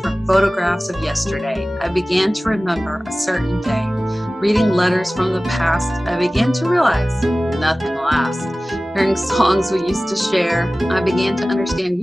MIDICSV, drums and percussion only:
0, 0, Header, 1, 2, 480
1, 0, Start_track
1, 0, Key_signature, -1, "minor"
1, 0, Tempo, 600601
1, 37, Time_signature, 6, 3, 24, 8
1, 2919, Key_signature, 0, "minor"
1, 3876, Tempo, 595238
1, 9469, End_track
2, 0, Start_track
2, 0, Title_t, "Riq"
2, 2924, Note_on_c, 9, 54, 58
2, 3004, Note_off_c, 9, 54, 0
2, 3173, Note_on_c, 9, 54, 17
2, 3253, Note_off_c, 9, 54, 0
2, 3655, Note_on_c, 9, 54, 44
2, 3735, Note_off_c, 9, 54, 0
2, 3888, Note_on_c, 9, 54, 19
2, 3969, Note_off_c, 9, 54, 0
2, 4364, Note_on_c, 9, 54, 62
2, 4444, Note_off_c, 9, 54, 0
2, 5085, Note_on_c, 9, 54, 50
2, 5166, Note_off_c, 9, 54, 0
2, 5326, Note_on_c, 9, 54, 21
2, 5406, Note_off_c, 9, 54, 0
2, 5562, Note_on_c, 9, 54, 22
2, 5643, Note_off_c, 9, 54, 0
2, 5791, Note_on_c, 9, 54, 73
2, 5872, Note_off_c, 9, 54, 0
2, 6037, Note_on_c, 9, 54, 20
2, 6118, Note_off_c, 9, 54, 0
2, 6507, Note_on_c, 9, 54, 53
2, 6588, Note_off_c, 9, 54, 0
2, 6744, Note_on_c, 9, 54, 19
2, 6825, Note_off_c, 9, 54, 0
2, 6989, Note_on_c, 9, 54, 20
2, 7069, Note_off_c, 9, 54, 0
2, 7224, Note_on_c, 9, 54, 69
2, 7305, Note_off_c, 9, 54, 0
2, 7467, Note_on_c, 9, 54, 18
2, 7548, Note_off_c, 9, 54, 0
2, 7952, Note_on_c, 9, 54, 51
2, 8033, Note_off_c, 9, 54, 0
2, 8198, Note_on_c, 9, 54, 16
2, 8279, Note_off_c, 9, 54, 0
2, 8678, Note_on_c, 9, 54, 54
2, 8759, Note_off_c, 9, 54, 0
2, 8911, Note_on_c, 9, 54, 18
2, 8992, Note_off_c, 9, 54, 0
2, 9395, Note_on_c, 9, 54, 46
2, 9469, Note_off_c, 9, 54, 0
2, 9469, End_track
0, 0, End_of_file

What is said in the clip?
from photographs of yesterday, I began to remember a certain day. Reading letters from the past, I began to realize nothing lasts. Hearing songs we used to share, I began to understand